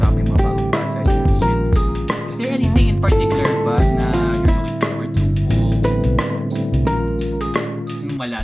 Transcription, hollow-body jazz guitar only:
0.39 0.69 G4 medium
0.74 1.04 E4 medium
1.07 1.37 G4 medium
1.42 1.76 A#4 medium
1.76 2.73 G#4 medium
3.12 3.42 A4 medium
3.46 3.76 A4 medium
3.80 4.10 G4 medium
4.14 4.44 F4 medium
4.48 5.46 E4 medium
5.85 6.35 B4 medium
6.87 7.41 A#4 medium
7.41 7.53 G#4 medium

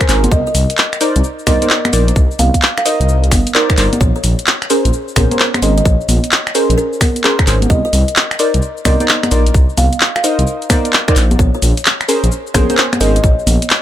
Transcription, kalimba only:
0.32 0.41 D#5 medium
0.47 0.52 D#5 medium
1.47 1.92 D#5 loud
2.39 2.56 F5 medium
2.78 2.84 F5 medium
2.86 3.52 D#5 medium
4.01 4.11 C#5 medium
4.16 4.21 C#5 medium
5.16 5.61 C#5 medium
5.62 5.72 D#5 medium
5.78 5.83 D#5 medium
5.86 6.02 C#5 medium
6.78 7.24 A#4 medium
7.70 7.80 D#5 medium
7.85 7.90 D#5 medium
8.85 9.30 D#5 loud
9.78 9.94 F5 loud
10.16 10.22 F5 medium
10.24 10.90 D#5 medium
11.40 11.49 C#5 medium
11.55 11.60 C#5 medium
12.54 12.99 C#5 medium
13.01 13.10 D#5 medium
13.16 13.21 D#5 medium
13.24 13.40 C#5 medium

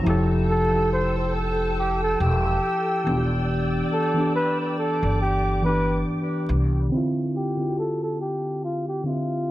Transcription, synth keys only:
0.03 0.65 F3 loud
0.03 0.66 E4 loud
0.07 0.67 G4 loud
0.07 0.69 A4 loud
0.70 2.25 F3 medium
0.70 2.26 E4 medium
0.75 2.28 G4 medium
0.75 2.29 A4 medium
3.04 4.04 E3 medium
3.04 4.05 B3 medium
3.08 4.06 D4 medium
3.08 3.15 F4 medium
3.17 4.11 G4 medium
4.14 5.50 E3 medium
4.14 5.51 B3 medium
4.18 5.52 D4 medium
4.18 5.53 G4 medium
5.62 6.81 E3 medium
5.62 6.82 B3 medium
5.67 6.84 D4 medium
5.67 6.85 G4 medium
6.89 7.51 D3 medium
6.89 7.53 C4 medium
6.94 7.54 E4 medium
6.94 7.55 F4 loud
7.57 8.93 D3 medium
7.57 8.94 C4 medium
7.61 8.95 E4 medium
7.61 7.66 F#4 medium
7.70 9.00 G4 medium
9.04 9.51 D3 medium
9.04 9.51 C4 medium
9.08 9.51 F4 medium
9.08 9.51 E5 medium

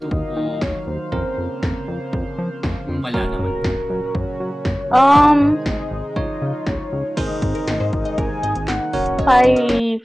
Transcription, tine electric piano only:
0.00 1.08 D#4 medium
0.00 1.08 F4 medium
0.00 1.08 F#4 medium
1.12 3.10 C4 medium
1.12 3.10 C#4 medium
1.12 3.10 A#4 medium
3.14 5.11 C#4 medium
3.14 5.11 F#4 medium
3.14 5.11 A#4 medium
5.15 6.14 D#4 medium
5.15 6.14 G#4 medium
5.15 6.14 C5 medium
6.16 7.15 D#4 medium
6.16 7.15 F4 medium
6.16 7.15 C#5 medium
7.17 8.90 D#4 medium
7.17 8.90 G#4 medium
7.17 8.90 A#4 medium
7.17 8.90 C5 medium
8.94 9.80 C#4 medium
8.94 9.80 F#4 medium
8.94 9.80 A#4 medium
8.94 9.80 C#5 medium

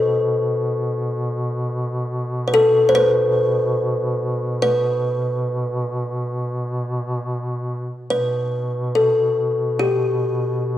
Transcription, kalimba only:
0.00 0.48 A4 medium
2.47 2.54 B4 medium
2.54 2.89 A4 medium
2.89 2.95 C5 medium
2.95 4.61 B4 loud
4.62 7.18 B4 medium
8.10 8.98 B4 medium
8.95 9.83 A4 medium
9.80 10.77 G4 medium

